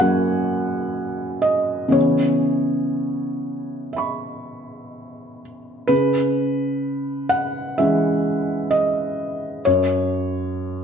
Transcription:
Already playing: F#2 C#5 G#5
0.00 F#3 A#3 C#4 F#5
1.42 D#5
1.88 C#3 E3 B3 C#4 C#5
3.93 E5 B5
3.98 C#6
5.87 C#3 B4
7.29 F#5
7.78 E3 G#3 C#4 E5
8.71 D#5
9.65 F#2 C#5

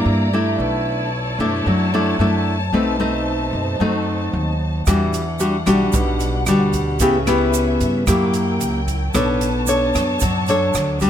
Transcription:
Already playing: G3 A#3 D4 E4 D5 A#5
0.05 G2
0.33 A3 D4 E4
0.58 B1 B2 E4 C#5 A5
1.39 F#2 A3 D4 E4
1.66 F#2 F#3
1.94 A3 D4 E4
2.19 F#2 A3 D4 E4
2.73 B1 B2 A3 C4 D#4 C5
3.00 A3 C4 D#4
3.53 F#2
3.80 F#2 F#3 A3 C4 D#4
4.33 D#2
4.86 E2 E3 G3 D4 F#4 F#5, kick, cross-stick, closed hi-hat, shaker
5.13 closed hi-hat, shaker
5.39 G3 D4 F#4, closed hi-hat, shaker
5.66 B1 G3 D4 F#4, kick, cross-stick, closed hi-hat, shaker
5.93 B1 B2, kick, closed hi-hat, shaker
6.20 closed hi-hat, shaker
6.46 D2 G3 D4 F#4, cross-stick, closed hi-hat, shaker
6.73 kick, closed hi-hat, shaker
7.00 C#2 C#3 B3 C#4 E4 G4 B4 E5, kick, closed hi-hat, shaker
7.27 B3 E4 G4, cross-stick, closed hi-hat, shaker
7.54 closed hi-hat, shaker
7.81 G2, kick, closed hi-hat, shaker
8.07 F#2 F#3 A#3 E4 G4 A#4 G5, kick, cross-stick, closed hi-hat, shaker
8.34 closed hi-hat, shaker
8.60 C#2, closed hi-hat, shaker
8.88 kick, closed hi-hat, shaker
9.13 B1 B3 D4 A4 C#5 A5, kick, cross-stick, closed hi-hat, shaker
9.41 closed hi-hat, shaker
9.67 D4 A4 C#5, closed hi-hat, shaker
9.94 F#2, kick, cross-stick, closed hi-hat, shaker
10.20 F#2 F#3, kick, closed hi-hat, shaker
10.47 D4 A4 C#5, closed hi-hat, shaker
10.74 D2, cross-stick, closed hi-hat, shaker
11.00 G3 D4 F#4, kick, closed hi-hat, shaker

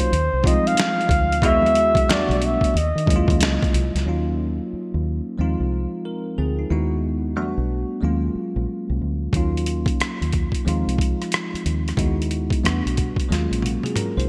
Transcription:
Already playing: F#3 A#3 C#4 D#4 F4 C5
0.00 closed hi-hat
0.11 D#2, closed hi-hat, muted conga
0.33 C2
0.43 F3 G3 C4 D#4 F4, kick, high conga
0.47 D#5, closed hi-hat
0.51 G#3
0.67 F5, closed hi-hat
0.75 closed hi-hat, muted conga, high conga
0.80 snare
1.01 closed hi-hat
1.09 D2, kick, closed hi-hat, low conga
1.32 closed hi-hat
1.42 D#2 G#3 B3 E4 F#4 E5, kick, closed hi-hat
1.62 high conga
1.66 closed hi-hat
1.75 closed hi-hat, muted conga
1.95 kick, closed hi-hat, high conga
2.08 E2 G3 A3 B3 D4 F#4 D5, snare, closed hi-hat, muted conga
2.29 B1 D5, closed hi-hat, high conga, low conga
2.42 E5, closed hi-hat
2.61 kick, closed hi-hat, low conga
2.74 D#2 D#5, closed hi-hat, muted conga
2.96 D#3, closed hi-hat
3.06 D#2 F#3 G#3 A#3 C#4 E4, kick, high conga
3.10 closed hi-hat
3.16 F4
3.28 D#2, kick, closed hi-hat
3.39 C#2, snare, closed hi-hat, high conga
3.63 kick, closed hi-hat
3.72 C2, closed hi-hat, muted conga, low conga
3.95 C#2, snare, closed hi-hat
4.05 D#2 F#3 A#3 C#4 D#4 F4
4.73 muted fingered electric bass stroke
4.94 D#2
5.38 D#2 F3 G#3 C4 D#4 F4
5.60 C2
6.05 A#4
6.38 D2 C4 G#4
6.59 D#4
6.70 D#2 G#3 B3 D#4 E4 F#4
7.36 E2 F#3 A3 B3 D4 F#4
7.42 G3
7.58 B1
8.01 D#2 F#3 G#3 A#3 C#4 F4
8.35 muted fingered electric bass stroke
8.56 A#1
8.90 C2
9.01 D2
9.33 D#2 F#3 A#3 C#4 D#4 F4, kick, closed hi-hat
9.57 closed hi-hat
9.66 closed hi-hat
9.86 kick, closed hi-hat
10.00 muted fingered electric bass stroke, cross-stick, closed hi-hat
10.21 D#2, closed hi-hat
10.32 kick, closed hi-hat
10.52 kick, closed hi-hat
10.65 D#2 F3 G#3 C4 D#4 F4, closed hi-hat
10.87 C2, closed hi-hat
10.98 kick, closed hi-hat
11.22 cross-stick, closed hi-hat
11.32 cross-stick, closed hi-hat
11.54 muted fingered electric bass stroke, closed hi-hat
11.66 D#2, closed hi-hat
11.88 cross-stick, closed hi-hat
11.97 D#2 G#3 B3 D#4 E4 F#4, kick, closed hi-hat
12.22 closed hi-hat
12.31 closed hi-hat
12.50 kick, closed hi-hat
12.64 E2 G3 A3 B3 D4 F#4, cross-stick, closed hi-hat
12.86 B1, closed hi-hat
12.97 kick, closed hi-hat
13.16 kick, closed hi-hat
13.29 D#2 F#3 G#3 A#3 C#4 F4, snare, closed hi-hat
13.51 A#1, closed hi-hat
13.62 A#3 F#4, closed hi-hat, high tom
13.83 C4 G#4, closed hi-hat, high tom
13.96 C#4 A#4, closed hi-hat, mid tom
14.17 C2 D#4 C5, closed hi-hat

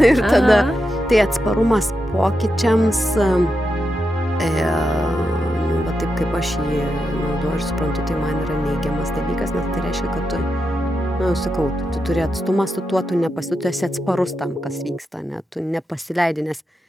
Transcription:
Already playing: G#1 C#3 C#4 F4 G#4
0.26 C#2 A#4
0.72 G#1
1.07 G#1
2.12 F2 F3 C4 D#4 G#4
2.93 C2
3.98 F2 F4
4.45 D#2
4.79 C2
5.14 F2
5.26 D#2
5.84 A#1 A#3 C#4
6.66 F1
7.70 A#1
8.17 G#1
8.52 F1
9.56 F#1 F#3
10.38 C#2
11.42 F#1
11.89 C#2
12.24 C#2
13.28 C#3 C#4 F4 G#4 A#4
13.52 F4
13.63 F4
13.86 C#5
13.98 G#4
14.10 F4
14.33 C#5
14.44 F4
14.56 G#4
14.68 C#4
14.79 C#5

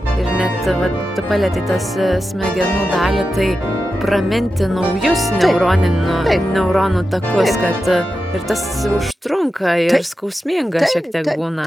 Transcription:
0.02 A#1 D3 F3 A3 A#3 D4 F4 A4 C5 D5 A5
0.22 D3 F3 A#3 F4 C5 D5 A#5
0.32 A1 A#3 D4 A4 C5
0.50 D3 F3 A3 A#3 D4 F4 A4 C5 D5 A5
0.62 C2 A3 A#3 D4 F4 A4 C5 F5
0.80 A#3 C4 D4 F4 A4
0.92 G2 F3 A3 A#3 C4 D4 F4 A4 C5 D5
1.21 F2 F3 G#3 C4 D#4 F4 G#4 C5 D#5
1.40 G#3 C4 D#4 F4 G#4 C5 F5
1.51 G#2 F3 G#3 C4 D#4 F4 G#4 D#5
1.69 G#3 D4 G4 A#4
1.81 A#2 F3 G#3 C4 D4 F4 G4 G#4 D5
2.00 G#3 C4 D4 F4 G4
2.12 G2 A#2 G#3 D4 G4
2.40 D#2 D#3 G3 A3 A#3 F4 A#4 D5 A5
2.45 D4
2.58 D3 G3 A#3 G4 D5 D#5 A#5, muted upright bass stroke
2.72 D2 D#3 G3 A#3 D4
2.89 D#3 A3 A#3 D4 F4 G4 A#4 D5 A5
3.00 C2 D#3 G3 A#3 D#4 G4 A#4 D5 G5
3.05 A#3 D4
3.20 A#3 D4 D#4 F4 G4, muted upright bass stroke
3.30 A#1 D#3 G3 A#3 D#4 G4 D5 D#5
3.34 D4
3.59 A1 A2 D#3 G3 A3 B3 C4 D#4 F4 G4 A4 C5 F5
3.63 C4 D#4 G4
3.80 muted upright bass stroke
3.89 G1 A2 G3 C4 D#4 G4 A4 D#5
4.10 G#3 C4 D4 D#4 F#4
4.20 G#1 G#2 F#3 C4 D4
4.51 F1 G#2 F#3 C4 D4
4.69 G3 A#3 D4 F4 A4, muted upright bass stroke
4.80 G1 G2 F3 A#3 D4 F4 G4 A#4 D5 G5
5.00 D3 F3 A#3 G4 D5 F5 A#5
5.11 A1 G2 F3 A#3 D4
5.30 A3 F4 A#4 D5 A5
5.41 A#1 G2 F3 A#3 D4 F4 G4 A#4 F5
5.70 F2 G2 F3 G3 A#3 D4 F4 G4 A4 D5
5.75 D4
6.01 C2 C3 D#3 G3 A#3 C4 D4 D#4 G4 A#4 D#5
6.21 D4 F4 G4 A#4 F5
6.31 D#2 C3 D#3 G3 A#3 D4 D#4 G4 D5 D#5
6.50 D#3 A3 C4 D4 G4
6.61 F2 D#3 A3 C4 D4 G4 A4 D5
6.91 F2 G2 D#3 A3 D4
7.21 A#2 D3 F3 A3 A#3 C4 D4 F4 A4 C5 D5 A5
7.39 D3 F3 A3 A#3 C4 D4 F4 C5 D5 A#5
7.51 A2 A#3 D4 A4 C5
7.68 D3 F3 A3 F4 C5 D5 A5
7.79 G2 A3 A#3 D4 F4 A4
7.84 D4 A4 C5 F5
8.11 F2 F3 A3 A#3 C4 D4 F4 A4 C5 D5
8.41 D2 D3 G#3 C4 D4 F4 G#4 C5 F5
8.60 C3 F3 G#3 F4 C5 D5 G#5
8.71 C2 D3 G#3 C4 D4 F4 G#4 C5 F5
8.88 F3 B3 D#4 G4
9.00 G1 G2 F3 B3 D4 D#4 G4 B4
9.04 F4 D5 G5

